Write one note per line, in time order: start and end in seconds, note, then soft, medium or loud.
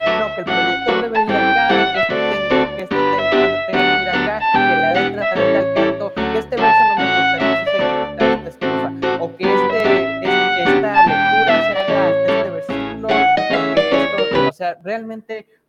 0.00 0.30 D2 medium
0.00 0.30 E5 medium
0.06 0.17 D3 medium
0.06 0.17 F#3 medium
0.06 0.17 A3 medium
0.06 0.17 D4 medium
0.06 0.17 F#4 medium
0.06 0.18 B4 medium
0.46 1.11 A1 medium
0.46 0.68 D3 medium
0.46 0.68 F#3 medium
0.46 0.68 A3 medium
0.46 0.68 D4 medium
0.46 0.68 F#4 medium
0.46 0.69 B4 medium
0.46 0.85 F#5 medium
0.87 0.99 D3 medium
0.87 0.99 F#3 medium
0.87 0.99 A3 medium
0.87 0.99 D4 medium
0.87 0.99 F#4 medium
0.87 0.99 B4 medium
1.15 1.21 A5 medium
1.27 1.93 A1 medium
1.27 1.50 E3 medium
1.27 1.50 G3 medium
1.27 1.50 C4 medium
1.27 1.50 E4 medium
1.27 1.50 A4 medium
1.27 1.72 G5 loud
1.69 1.80 E3 medium
1.69 1.80 G3 medium
1.69 1.81 C4 medium
1.69 1.81 E4 medium
1.69 1.81 A4 medium
1.69 1.95 F#5 medium
1.97 2.10 E5 medium
2.09 2.74 D2 medium
2.09 2.31 D3 medium
2.09 2.31 A3 medium
2.09 2.31 C4 medium
2.09 2.31 F#4 medium
2.09 2.31 A4 medium
2.09 2.73 D5 medium
2.50 2.61 D3 medium
2.50 2.62 A3 medium
2.50 2.62 C4 medium
2.50 2.62 F#4 medium
2.50 2.62 A4 medium
2.90 3.56 G1 medium
2.90 3.12 D3 medium
2.90 3.12 F#3 medium
2.90 3.12 B3 medium
2.90 3.12 D4 medium
2.90 3.13 G4 medium
2.90 3.21 B4 medium
3.19 3.59 E5 medium
3.31 3.43 D3 medium
3.31 3.43 F#3 medium
3.31 3.43 B3 medium
3.31 3.44 D4 medium
3.31 3.43 G4 medium
3.73 4.38 D2 medium
3.73 3.94 D3 medium
3.73 3.94 F#3 medium
3.73 3.94 B3 medium
3.73 3.94 D4 medium
3.73 3.94 G4 medium
3.73 4.12 F#5 medium
4.13 4.25 D3 medium
4.13 4.25 F#3 medium
4.13 4.25 B3 medium
4.13 4.25 D4 medium
4.13 4.25 G4 loud
4.41 4.57 A5 medium
4.53 5.19 E1 medium
4.53 4.75 E3 medium
4.53 4.75 B3 medium
4.53 4.75 D4 medium
4.53 4.76 G4 medium
4.53 4.95 G5 loud
4.94 5.06 E3 medium
4.94 5.06 B3 medium
4.94 5.07 D4 medium
4.94 5.07 G4 medium
4.94 5.07 F#5 medium
5.22 5.36 E5 medium
5.35 6.01 A1 medium
5.35 5.57 E3 medium
5.35 5.57 G3 medium
5.35 5.57 C#4 medium
5.35 5.58 E4 medium
5.35 5.58 A4 medium
5.35 5.99 C#5 medium
5.76 5.88 E3 medium
5.76 5.88 G3 medium
5.76 5.88 C#4 medium
5.76 5.88 E4 medium
5.76 5.88 A4 medium
6.17 6.82 D2 medium
6.17 6.38 D3 medium
6.17 6.39 F#3 medium
6.17 6.39 A3 medium
6.17 6.39 C#4 medium
6.17 6.39 F#4 medium
6.57 6.69 D3 medium
6.57 6.69 F#3 medium
6.57 6.69 A3 medium
6.57 6.70 C#4 medium
6.57 6.70 F#4 medium
6.57 6.98 A5 medium
6.98 7.64 A1 medium
6.98 7.20 D3 medium
6.98 7.20 F#3 medium
6.98 7.20 A3 medium
6.98 7.20 C#4 medium
6.98 7.20 F#4 medium
6.98 7.37 F#5 medium
7.40 7.51 D3 medium
7.40 7.51 F#3 medium
7.40 7.51 A3 medium
7.40 7.51 C#4 medium
7.40 7.52 F#4 medium
7.40 7.63 E5 medium
7.66 8.04 D5 medium
7.79 8.45 D2 medium
7.79 8.01 D3 medium
7.79 8.02 A3 medium
7.79 8.02 C4 medium
7.79 8.02 F#4 medium
7.79 8.02 A4 medium
8.20 8.32 D3 medium
8.20 8.32 A3 medium
8.20 8.32 C4 medium
8.20 8.32 F#4 medium
8.20 8.32 A4 loud
8.61 9.27 A1 medium
8.61 8.83 D3 medium
8.61 8.83 A3 medium
8.61 8.83 C4 medium
8.61 8.83 F#4 medium
8.61 8.83 A4 medium
9.02 9.14 D3 medium
9.02 9.14 A3 medium
9.02 9.14 C4 medium
9.02 9.14 F#4 medium
9.02 9.14 A4 medium
9.43 9.76 G1 medium
9.43 9.64 D3 medium
9.43 9.65 F#3 medium
9.43 9.65 B3 medium
9.43 9.65 D4 medium
9.43 9.65 G4 medium
9.43 9.71 B4 medium
9.70 10.10 E5 medium
9.84 10.19 A1 medium
9.84 9.95 D3 medium
9.84 9.96 F#3 medium
9.84 9.96 B3 medium
9.84 9.96 D4 medium
9.84 9.96 G4 medium
10.25 10.60 G1 medium
10.25 10.46 D3 medium
10.25 10.46 F#3 medium
10.25 10.46 B3 medium
10.25 10.46 D4 medium
10.25 10.47 G4 medium
10.25 10.64 F#5 medium
10.65 11.00 F#1 medium
10.65 10.77 D3 medium
10.65 10.77 F#3 medium
10.65 10.77 B3 medium
10.65 10.77 D4 medium
10.65 10.77 G4 medium
10.94 11.07 A5 medium
11.06 11.71 E1 medium
11.06 11.28 E3 medium
11.06 11.28 B3 medium
11.06 11.28 D4 medium
11.06 11.28 G4 medium
11.06 11.51 G5 loud
11.47 11.58 E3 medium
11.47 11.59 B3 medium
11.47 11.59 D4 medium
11.47 11.59 G4 medium
11.47 11.74 E5 medium
11.75 11.93 D5 medium
11.87 12.53 A1 medium
11.87 12.09 E3 medium
11.87 12.09 G3 medium
11.87 12.09 C#4 medium
11.87 12.09 E4 medium
11.87 12.09 A4 medium
11.87 12.56 C#5 medium
12.28 12.39 E3 medium
12.28 12.39 G3 medium
12.28 12.40 C#4 medium
12.28 12.40 E4 medium
12.28 12.40 A4 medium
12.69 13.34 A1 medium
12.69 12.91 C#3 medium
12.69 12.91 E3 medium
12.69 12.91 A3 medium
12.69 12.91 C#4 medium
12.69 12.91 G#4 medium
13.08 13.20 C#3 medium
13.08 13.21 E3 medium
13.08 13.21 A3 medium
13.08 13.21 C#4 medium
13.08 13.21 G#4 medium
13.08 13.35 F#5 medium
13.37 13.53 D#5 medium
13.50 14.15 E2 medium
13.50 13.72 C#3 medium
13.50 13.71 E3 medium
13.50 13.71 A3 medium
13.50 13.72 C#4 medium
13.50 13.72 G#4 medium
13.50 13.76 E5 medium
13.77 13.91 D5 medium
13.91 14.02 C#3 medium
13.91 14.03 E3 medium
13.91 14.03 A3 medium
13.91 14.03 C#4 medium
13.91 14.03 G#4 medium
13.91 14.17 C#5 medium
14.18 14.32 A#4 medium
14.31 14.50 C#2 medium
14.31 14.50 C#3 medium
14.31 14.50 E3 medium
14.31 14.50 B3 medium
14.31 14.50 C#4 medium
14.31 14.50 G4 medium
14.31 14.50 B4 medium